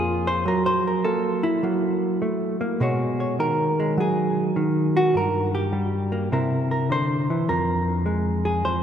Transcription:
Already playing: F2 A#3 C#4 G#4
0.27 C5
0.45 F#3 A#4
0.66 C5
0.87 A#4
1.04 A#3 A4
1.43 E4
1.63 F#3 A#3
2.22 A3
2.61 A#3
2.80 B2 G#3 F#4 C#5
3.20 C#5
3.39 D#3 A#4
3.80 G#3
3.97 F#3 G#4
4.56 D#3
4.97 F#4
5.14 G2 A#4
5.55 G4
5.73 G3
6.12 A#3
6.32 C3 C4 E4 A#4
6.71 A#4
6.90 D3 C5
7.30 E3
7.49 F2 A#4
8.06 G#3
8.45 G#4
8.65 F2 C5

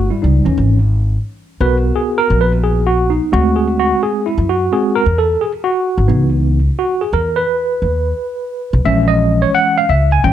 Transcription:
Already playing: A3
0.10 G3 E4
0.22 C#2 G3 D#4
0.45 D#2 E3 C#4
0.58 G#1
1.60 B1 B3 F#4 A#4 B4
1.96 G#4
2.18 A#4
2.30 A#1
2.41 B4
2.63 G#4
2.87 F#4
3.10 D#4
3.32 D2 G#3 C4 F#4
3.56 G#4
3.79 F#4
4.03 G#4
4.26 E4
4.38 F#2
4.49 F#4
4.72 G#3 C4 F#4 G#4
4.95 A#4
5.06 E2
5.18 A4
5.41 G#4
5.64 F#4
5.98 G#1
6.07 C#2 E3 B3 D#4
6.79 F#4
7.01 G#4
7.13 E2 A#4
7.36 B4
7.82 D#2
8.73 B1
8.85 A#1 E3 G#3 C#4 E5
9.08 D#5
9.42 C#5
9.55 F#5
9.78 F5
9.89 C#2 E5
10.12 G#5
10.24 A1 D#3 G3 C#4 G5

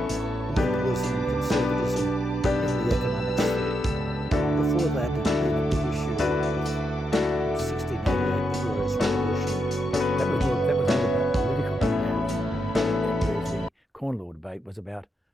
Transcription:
Already playing: A3 B3 C#4 E4 F#4 A4 B4 E5 A5 C#6
0.09 A1 E4, closed hi-hat
0.56 B1 B2 B3 D4 G4 B4 D5 D6, kick, closed hi-hat
1.03 D4, closed hi-hat
1.27 C#2
1.50 B1 B3 D4 G4 B4, snare, closed hi-hat
1.96 D4, closed hi-hat
2.44 B1 B3 D4 G4 D5 E6, kick, closed hi-hat
2.68 closed hi-hat
2.91 B4, kick, closed hi-hat
3.38 B3 D4 G4 A4, snare, closed hi-hat
3.84 C#2 G4, kick, closed hi-hat
4.31 D2 D3 D4 E4 F#4 A4 E5 F#5 D6, kick, closed hi-hat
4.79 A3, closed hi-hat
5.02 C#2
5.25 D2 D4 E4 F#4 A4, snare, closed hi-hat
5.71 A3, kick, closed hi-hat
5.96 closed hi-hat
6.19 D2 D4 E4 F#4 B4, closed hi-hat
6.43 closed hi-hat
6.66 F#4, closed hi-hat
7.12 A3 D4 E4 F#4 A4, snare, closed hi-hat
7.59 E1 E4, closed hi-hat
8.06 F#1 F#2 B3 C#4 F#4 B4 C#5 C#6, kick, closed hi-hat
8.54 B3, closed hi-hat
8.77 G1
9.00 F#1 B3 C#4 F#4 A4, snare, closed hi-hat
9.47 B3, closed hi-hat
9.71 closed hi-hat
9.93 F#1 B3 C#4 F#4 A4 E5, closed hi-hat
10.00 B4
10.18 closed hi-hat
10.41 B4 F#5, kick, closed hi-hat
10.87 B3 C#4 F#4 C#5 E5, snare, closed hi-hat
11.34 G1 F#4 F#5, kick, closed hi-hat
11.81 A1 A2 A3 B3 C#4 E4 A4 B5, kick, closed hi-hat
12.29 C#4, closed hi-hat
12.52 G1
12.75 A1 B3 C#4 E4 A4, snare, closed hi-hat
13.21 C#4, kick, closed hi-hat
13.46 closed hi-hat

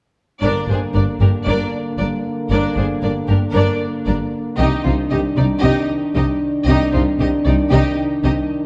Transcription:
0.42 G1 G2 D3 A#3 D4 A#4 D5
0.68 G1 G2 D4 G#4 C5
0.94 G1 G2 D4 A#4 D5
1.20 G1 G2 D4 G4 A#4
1.45 G1 G2 D4 A#4 D5
1.98 G1 G2 D4 A#4 D5
2.50 G1 G2 D4 A#4 D5
2.76 G1 G2 D4 G#4 C5
3.02 G1 G2 D4 A#4 D5
3.27 G1 G2 D4 G4 A#4
3.51 G1 G2 D4 A#4
3.56 D5
4.06 G1 G2 D4 A#4 D5
4.58 C2 C3 D#3 D4 D#4 G4 D#5
4.84 C2 C3 D#4 F4 C5
5.11 C2 C3 D#4 G4 D#5
5.37 C2 C3 D#4 D5
5.60 C2 C3 D#4 G4 D#5
6.15 C2 C3 D#4 G4 D#5
6.67 C2 C3 D#4 G4 D#5
6.93 C2 C3 D#4 F4 C5
7.19 C2 C3 D#4 G4 D#5
7.45 C2 C3 D#4 D5
7.71 C2 C3 D#4 G4 D#5
8.23 C2 C3 D#4 G4 D#5

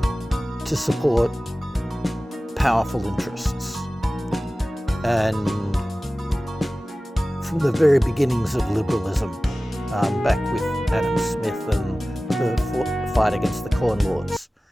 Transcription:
Already playing: D#3 F#3 C#4 D#4 F#4 A#4
0.03 A#1 A#3 A#5 C#6, kick, closed hi-hat
0.20 closed hi-hat
0.30 B1 F#3 B3 D#4 A#4 B5 D#6, kick, closed hi-hat
0.60 D#4, closed hi-hat
0.75 A#5 C#6, closed hi-hat
0.88 B2 A#3 F#5 B5, snare
1.17 B1 F#4 B5 D#6, kick, closed hi-hat
1.33 closed hi-hat
1.46 F#1 F#3, closed hi-hat
1.61 B5 D#6
1.74 A#1 F#3 B3 D#4 A#4, kick, closed hi-hat
1.90 A#5 C#6, closed hi-hat
2.04 A#3, snare
2.31 F#3 B3 D#4 A#4, closed hi-hat
2.49 closed hi-hat
2.59 B1 F#3 B3 D#4 A#4 B5 D#6, kick, closed hi-hat
2.89 D#4, closed hi-hat
3.04 G#5 B5, closed hi-hat
3.18 B2 A#3, snare
3.45 B1 F#4 B5 D#6, kick, closed hi-hat
3.62 closed hi-hat
3.74 F#1 F#3 A#5 C#6, closed hi-hat
4.02 A#1 F#3 B3 D#4 A#4 G#5 B5, kick, closed hi-hat
4.19 closed hi-hat
4.31 A#3 F#5 A#5, snare
4.47 closed hi-hat
4.59 F#3 B3 D#4 C#5, kick, closed hi-hat
4.77 closed hi-hat
4.87 F#1 F#3 C#4 F4 A#4 C#6 F6, kick, closed hi-hat
5.04 closed hi-hat
5.17 C#4, closed hi-hat
5.32 B5 D#6, closed hi-hat
5.45 A#3 A#5 C#6, snare
5.74 F#2 F4 B5 D#6, kick, closed hi-hat
5.90 closed hi-hat
6.02 C#2 A#3, closed hi-hat
6.18 B5 D#6, closed hi-hat
6.30 F#1 F#3 C#4 F4 A#4, kick, closed hi-hat
6.47 A#5 C#6, closed hi-hat
6.60 A#3, snare
6.87 F#3 C#4 F4 A#4, closed hi-hat
7.05 closed hi-hat
7.16 F#1 F#3 C#4 F4 A#4 A#5 D#6, kick, closed hi-hat
7.45 C#4, closed hi-hat
7.60 C#6 F6, closed hi-hat
7.74 F#2 A#3, snare
7.89 closed hi-hat
8.02 F#1 F4 A#5 C#6, kick, closed hi-hat
8.18 closed hi-hat
8.30 C#2 A#3 A#5 C#6, closed hi-hat
8.58 D#2 F#3 C#4 F4 A#4 F#5 A#5, kick, closed hi-hat
8.74 closed hi-hat
8.88 A#3 A#5 C#6, snare
9.04 closed hi-hat
9.15 F#3 C#4 F4 A#4, kick, closed hi-hat
9.33 closed hi-hat
9.43 B1 D#3 F#3 B3 D#4 F#4 A#4, kick, crash
9.72 A#3 F#4, closed hi-hat
9.88 closed hi-hat
10.01 B2 F#4 G#4, snare
10.30 B1 D#4 A#4, kick, closed hi-hat
10.46 closed hi-hat
10.58 F#1 A#3 B4, closed hi-hat
10.75 closed hi-hat
10.86 A#1 F#3 B3 D#4 A#4, kick, closed hi-hat
11.03 closed hi-hat
11.15 A#3, snare
11.43 F#3 B3 D#4 G#4 A#4, closed hi-hat
11.60 closed hi-hat
11.71 B1 F#3 B3 D#4 A#4, kick, closed hi-hat
12.00 A#3, closed hi-hat
12.16 closed hi-hat
12.29 B2 F#4, snare
12.45 closed hi-hat
12.58 B1 D#4 F#4, kick, snare, closed hi-hat
12.73 closed hi-hat
12.86 F#1 A#3, closed hi-hat
13.14 A#1 F#3 B3 D#4 C#5, kick, closed hi-hat
13.30 closed hi-hat
13.43 A#3, snare
13.71 B1 F#3 B3 D#4 A#4, kick, closed hi-hat
13.89 closed hi-hat
14.00 F#1 C#3 F#3 C#4 F4 A#4 F5, kick, closed hi-hat
14.28 A#3 A#4, closed hi-hat

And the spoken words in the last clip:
to support powerful interests. And from the very beginnings of liberalism, um, back with Adam Smith and the fight against the Corn Laws,